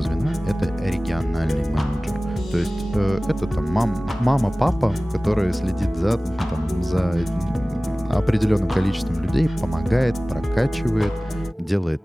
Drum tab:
CC |----------------|x---------------|----------------|----------------|
SH |xxxxxxxxxxxxxxxx|xxxxxxxxxxxxxxxx|xxxxxxxxxxxxxxxx|xxxxxxxxxxxxxxxx|
CP |------------x---|------------x---|------------x---|------------x---|
BD |o---o---o---o---|o---o---o---o---|o---o---o---o---|o---o---o---o---|

CC |----------------|
SH |xxxxxxxxxxxxxxxx|
CP |------------x---|
BD |o---o---o---o---|